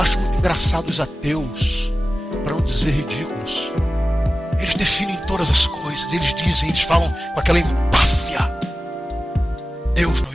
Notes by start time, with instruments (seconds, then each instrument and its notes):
Already playing: sub bass E1, grand piano F#3 G#3 B3 D4, analog synth pad G#3 E4 B4 D5, synth pluck E5, soft synth lead G#5
0.39 kick
0.65 kick
0.87 snare, closed hi-hat
1.36 sub bass D1, closed hi-hat
1.61 sub bass D1, kick
1.84 closed hi-hat
2.31 sub bass E1, grand piano F#3 G#3 B3, closed hi-hat
2.35 grand piano D4
2.59 sub bass E1, kick
2.81 grand piano B3 E4, snare, closed hi-hat
3.08 grand piano D4 G#4
3.29 grand piano C#4 F#4, closed hi-hat, open hi-hat
3.55 grand piano B3 E4, closed hi-hat
3.74 grand piano E3 G3, analog synth pad G3 E4 A4
3.78 sub bass A1, grand piano B3, soft synth lead E5, kick, closed hi-hat
3.82 grand piano D4
4.26 kick
4.53 kick
4.74 soft synth lead G5, snare, closed hi-hat
5.23 sub bass C#2, soft synth lead A5, closed hi-hat
5.48 sub bass C#2, soft synth lead B5, kick
5.71 analog synth pad G4, soft synth lead A5, closed hi-hat
6.20 sub bass B1, synth pluck D5, closed hi-hat
6.46 sub bass B1, kick
6.68 sub bass D2, soft synth lead G5, snare, closed hi-hat
6.94 sub bass D2, kick
7.11 soft synth lead F#5
7.17 soft synth lead G5, closed hi-hat
7.42 sub bass B1, closed hi-hat
7.61 sub bass A#1, analog synth pad D3 F4 A#4, grand piano F3 G3
7.65 grand piano C4, soft synth lead F5, closed hi-hat
7.70 grand piano C#4
7.76 grand piano D4
8.13 kick
8.40 kick
8.61 snare, closed hi-hat
9.10 sub bass A1, closed hi-hat
9.35 sub bass A1, kick
9.58 closed hi-hat
9.84 sub bass A#1
10.05 sub bass A#1, grand piano F3 G3 C4, closed hi-hat
10.09 grand piano F4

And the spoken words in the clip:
acho muito engraçado os ateus, para não dizer ridículos. Eles definem todas as coisas, eles dizem, eles falam com aquela empáfia. Deus não